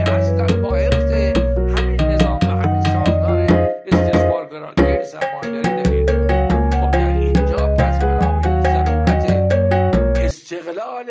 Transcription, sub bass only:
\new Staff \with { instrumentName = "Sub bass" } { \clef bass \time 4/4 \key ces \lydian \tempo 4 = 140 fis,4. des,4. ces,4~ | ces,4. fis,4. f,4 | f,8 r8 f,8 f,8 r4 des,8 r8 | \key fis \major r4. cis,4. cis,4~ |
cis,4. cis,4. dis,4~ | dis,4. fis,4. b,,4 | }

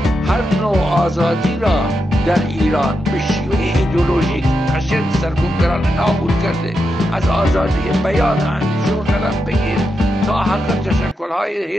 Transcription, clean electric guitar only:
\new Staff \with { instrumentName = "Clean electric guitar" } { \clef bass \time 4/4 \key g \major \tempo 4 = 130 <d fis a>8 <d fis>8 <d fis>8 <d fis>8 <d fis>8 <d fis>8 <d fis>8 <g a d'>8 | <g a>8 <g a>8 <g a>8 <g a>8 <g a>8 <g a>8 <g a>8 <g a>8 | <c ees g>8 <c ees>8 <c ees>8 <c ees>8 <c ees>8 <c ees>8 <c ees>8 <c ees>8 | <e g b>8 <e g>8 <e g>8 <a, e g>8 a,8 <a, e>8 <a, e>8 <a, e>8 |
<d fis b>8 <d fis>8 <d fis>8 <d fis>8 <d fis>8 <d fis>8 <d fis>8 <g a d'>8 | <g a>8 <g a>8 <g a>8 <g a>8 <g a>8 <g a>8 <g a>8 <g a>8 | }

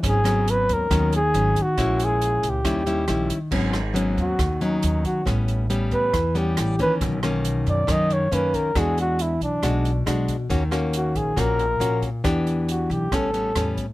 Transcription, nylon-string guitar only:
\new Staff \with { instrumentName = "Nylon-string guitar" } { \time 4/4 \key gis \minor \tempo 4 = 138 << { <fis b cis'>8 <fis b cis'>4. <fis b cis'>8 r8 <fis b cis'>8 r8 | <gis cis' e'>2 <g cis' e'>8 <g cis' e'>8 <g cis' e'>8 r8 | <fis b cis'>8 r8 <fis b cis'>4 r8 <fis b cis'>4. | <g b cis'>4 <g b cis'>4 r8 <g b cis'>4 <dis ais cis'>8~ |
<dis ais cis'>8 <dis ais cis'>4. <dis ais cis'>4 <dis ais cis'>4 | <gis d' fis'>4. r8 <gis d' fis'>8 r8 <gis d' fis'>8 r8 | <ais cis' fis'>8 <ais cis' fis'>4. <ais cis' fis'>8 r8 <ais cis' fis'>8 r8 | <b d' g'>2 <g b cis'>8 <g b cis'>8 <g b cis'>8 r8 | } \\ { gis,2 dis2 | ais,2 dis2 | gis,2 dis2 | a,2 e2 |
b,2 fis,2 | e2 b,2 | dis2 ais,2 | e2 a,2 | } >> }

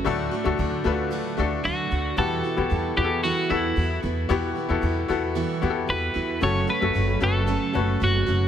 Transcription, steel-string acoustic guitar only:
\new Staff \with { instrumentName = "Steel-string acoustic guitar" } { \time 4/4 \key e \dorian \tempo 4 = 113 <d fis a d' fis'>8 <a d' fis'>8 <fis a d' fis'>8 <a d' fis'>8 <d fis a d' fis'>8 <a d' fis'>8 <fis a d' fis'>8 <a d' fis'>8 | <e g b e' fis'>8 <b e' fis'>8 <g b e' fis'>8 <b e' fis'>8 <e g b e' fis'>8 <b e' fis'>8 <g b e' fis'>8 <b e' fis'>8 | <e g b e' fis'>8 <b e' fis'>8 <g b e' fis'>8 <b e' fis'>8 <e g b e' fis'>8 <b e' fis'>8 <g b e' fis'>8 <b e' fis'>8 | <fis, cis fis a cis' fis'>8 <fis a cis' fis'>8 <fis a cis' fis'>8 <fis a cis' fis'>8 <fis, cis fis a cis' fis'>8 <fis a cis' fis'>8 <fis a cis' fis'>8 <fis a cis' fis'>8 | }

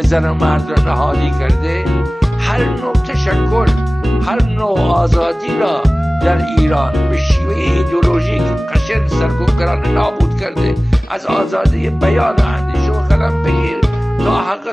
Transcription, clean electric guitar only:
\new Staff \with { instrumentName = "Clean electric guitar" } { \time 4/4 \key ees \minor \tempo 4 = 83 r8 <bes ees' ges' des''>8 r8 <bes ees' ges' des''>8 r8 <bes ees' ges' des''>8 r8 <bes ees' ges' des''>8 | r8 <ces' ges' aes' des''>8 r8 <ces' ges' aes' des''>8 r8 <ces' ges' aes' des''>8 r8 <ces' ges' aes' des''>8 | r8 <bes ees' ges' des''>8 r8 <bes ees' ges' des''>8 r8 <bes ees' ges' des''>8 r8 <bes ees' ges' des''>8 | r8 <ces' ges' aes' des''>8 r8 <ces' ges' aes' des''>8 r8 <ces' ges' aes' des''>8 r8 <ces' ges' aes' des''>8 |
r8 <bes ees' ges' des''>8 r8 <bes ees' ges' des''>8 r8 <bes ees' ges' des''>8 r8 <bes ees' ges' des''>8 | }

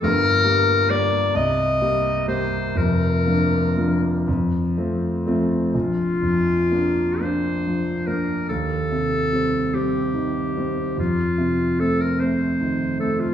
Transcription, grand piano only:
\new Staff \with { instrumentName = "Grand piano" } { \time 6/8 \key bes \major \tempo 4. = 47 <g,, g,>8 <g bes g'>8 <g bes g'>8 c,8 <g bes g'>8 <g bes g'>8 | <f,, f,>8 <f bes d'>8 <f bes d'>8 f,8 <f a c'>8 <f a c'>8 | bes,,8 f,8 <bes d'>8 <bes d'>8 f8 <bes d'>8 | ees,8 c8 <g c'>8 <g c'>8 ees8 <g c'>8 |
f,8 c8 <a c'>8 <a c'>8 ees8 <a c'>8 | }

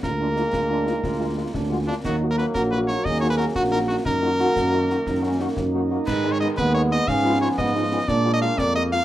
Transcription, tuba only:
\new Staff \with { instrumentName = "Tuba" } { \clef bass \time 6/8 \key ees \minor \tempo 4. = 119 d,4. d,4. | d,4. d,4. | ees,4. bes,,4. | ees,4. bes,,4. |
ges,4. ges,4. | ges,4. ges,4. | aes,4. ees,4. | aes,4. aes,4. |
bes,4. f,4. | }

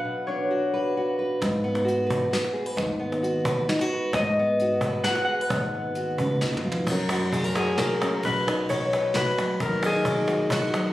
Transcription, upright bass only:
\new Staff \with { instrumentName = "Upright bass" } { \clef bass \time 3/4 \key gis \dorian \tempo 4 = 132 r2. | gis,2 r4 | dis,2 r4 | gis,2 r4 |
dis,4. cis,8 dis,8 eis,8 | fis,2 r4 | b,,2 r4 | dis,2 r4 | }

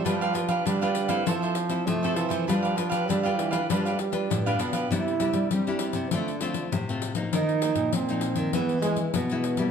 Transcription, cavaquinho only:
\new Staff \with { instrumentName = "Cavaquinho" } { \time 4/4 \key c \major \tempo 4 = 99 <d' g' b' f''>16 <g' b' f''>16 r16 <g' b' f''>16 <d' g' b' f''>16 <g' b' f''>8 <g' b' f''>16 <f' a' c'' e''>16 <a' c'' e''>16 r8. <a' c'' e''>16 <f' a' c'' e''>16 <a' c'' e''>16 | <d' g' b' f''>16 <g' b' f''>16 r16 <g' b' f''>16 <d' g' b' f''>16 <g' b' f''>8 <g' b' f''>16 <d' g' b' f''>16 <g' b' f''>16 r8. <g' b' f''>16 <d' g' b' f''>16 <g' b' f''>16 | r1 | r1 | }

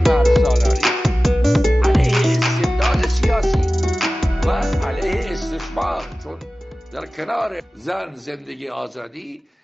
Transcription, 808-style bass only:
\new Staff \with { instrumentName = "808-style bass" } { \clef bass \time 4/4 \key b \phrygian \tempo 4 = 151 b,,8. b,,4 r8. b,,8 b,,8 b,16 b,,16~ | b,,8. b,4.~ b,16 b,,8. b,,8. | e,,8. e,4 r8. e,,8 e,,8 g,,16 e,16~ | e,16 d,,8 e,,4.~ e,,16 e,,8. e,8. |
b,,8. b,,4 r8. b,,8 b,,8 b,16 b,,16 | r1 | }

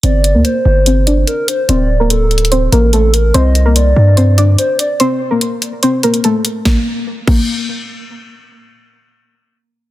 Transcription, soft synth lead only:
\new Staff \with { instrumentName = "Soft synth lead" } { \time 4/4 \key g \minor \tempo 4 = 145 d''4 c''2 bes'8 c''8 | d''4 a'4. bes'8 a'8 bes'8 | ees''4 d''2 c''8 d''8 | r1 |
r1 | r1 | }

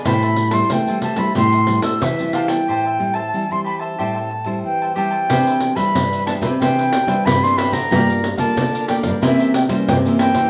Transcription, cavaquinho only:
\new Staff \with { instrumentName = "Cavaquinho" } { \time 4/4 \key a \minor \tempo 4 = 92 <g' c'' e'' a''>16 <c'' e'' a''>16 r16 <c'' e'' a''>8 <c'' e'' a''>16 <g' c'' e'' a''>16 <c'' e'' a''>16 <g' c'' e'' a''>16 <c'' e'' a''>16 r16 <c'' e'' a''>8 <c'' e'' a''>16 <g' c'' e'' a''>16 <c'' e'' a''>16 | <g' c'' e'' a''>16 <c'' e'' a''>16 r16 <c'' e'' a''>8 <c'' e'' a''>16 <g' c'' e'' a''>16 <c'' e'' a''>16 <g' c'' e'' a''>16 <c'' e'' a''>16 r16 <c'' e'' a''>8 <c'' e'' a''>16 <g' c'' e'' a''>16 <c'' e'' a''>16 | \key c \major <g' b' c'' e''>16 <b' c'' e''>16 r16 <b' c'' e''>8 <b' c'' e''>16 <g' b' c'' e''>16 <b' c'' e''>16 <g' b' c'' e''>16 <b' c'' e''>16 r16 <b' c'' e''>8 <b' c'' e''>16 <g' b' c'' e''>16 <b' c'' e''>16 | <g' bes' d'' f''>16 <bes' d'' f''>16 r16 <bes' d'' f''>8 <bes' d'' f''>16 <g' bes' d'' f''>16 <bes' d'' f''>16 <e' bes' c'' e''>16 <bes' c'' e''>16 r16 <bes' c'' e''>8 <bes' c'' e''>16 <e' bes' c'' e''>16 <bes' c'' e''>16 | }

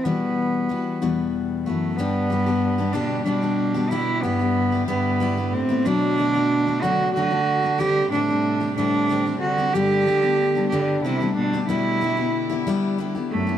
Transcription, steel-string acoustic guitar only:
\new Staff \with { instrumentName = "Steel-string acoustic guitar" } { \time 6/8 \key g \major \tempo 4. = 62 <e, b, e g b fis'>4 <e g b fis'>8 <e, b, e g b fis'>4 <e b fis'>8 | <g, d g b d' g'>8 <g b d' g'>16 <g b d' g'>8 <g b d' g'>16 <g, d g b d' g'>8 <g b d' g'>16 <g b d' g'>8 <g b d' g'>16 | <g b e' g'>8 <g b e' g'>16 <b e' g'>8 <b e' g'>16 <g b e' g'>8 <g b e' g'>16 <b e' g'>8 <b e' g'>16 | <b, fis a d' fis'>8 <fis a d' fis'>16 <a d' fis'>8 <a d' fis'>16 <b, fis a d' fis'>8 <fis a d' fis'>16 <a d' fis'>8 <a d' fis'>16 |
<a, d g c' g'>8 <d g c' g'>16 <g c' g'>8 <g c' g'>16 <a, d g c' g'>8 <d g c' g'>16 <g c' g'>8 <g c' g'>16 | <g, d g b d' g'>8 <g b d' g'>16 <g b d' g'>8 <g b d' g'>16 <g, d g b d' g'>8 <g b d' g'>16 <g b d' g'>8 <g b d' g'>16 | <g b e' g'>8 <g b e' g'>16 <b e' g'>8 <b e' g'>16 <g b e' g'>8 <g b e' g'>16 <b e' g'>8 <b e' g'>16 | }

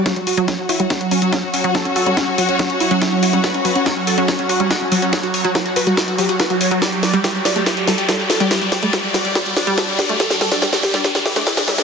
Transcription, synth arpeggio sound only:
\new Staff \with { instrumentName = "Synth arpeggio sound" } { \clef bass \time 4/4 \key g \lydian \tempo 4 = 142 fis16 r8 fis16 fis16 r16 fis'16 g16 r8 fis16 r16 fis16 r8 fis16 | fis16 r16 fis'16 g16 r8 fis16 r16 fis16 r8 fis16 fis16 r16 fis'16 g16 | r8 fis16 r16 fis16 r8 fis16 fis16 r16 fis'16 g16 r8 fis16 r16 | fis16 r8 fis16 fis16 r16 fis'16 g16 r8 fis16 r16 fis'16 fis16 r16 fis16 |
g16 r8 g16 g16 r16 g'16 a16 r8 g16 r16 g16 r8 g16 | g16 r16 g'16 a16 r8 g16 r16 g16 r8 g16 g16 r16 g'16 a16 | r8 g16 r16 g16 r8 g16 g16 r16 g'16 a16 r8 g16 r16 | }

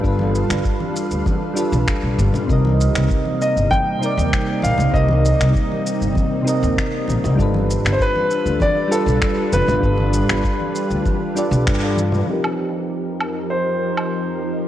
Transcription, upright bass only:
\new Staff \with { instrumentName = "Upright bass" } { \clef bass \time 4/4 \key c \dorian \tempo 4 = 98 g,,8 r16 g,,16 r8. d,16 r8. b,,16 r16 b,,16 g,,16 r16 | c,8 r16 c,16 r8. g,,16 r8. ees,16 r8 bes,,16 c,16 | c,8 r16 c,16 r8. g,,16 r8. ees,16 r8 bes,,16 c,16 | g,,8 r16 g,,16 r8. d,16 r8. b,,16 r8 f,,16 g,,16 |
g,,8 r16 g,,16 r8. d,16 r8. b,,16 g,8. r16 | r1 | }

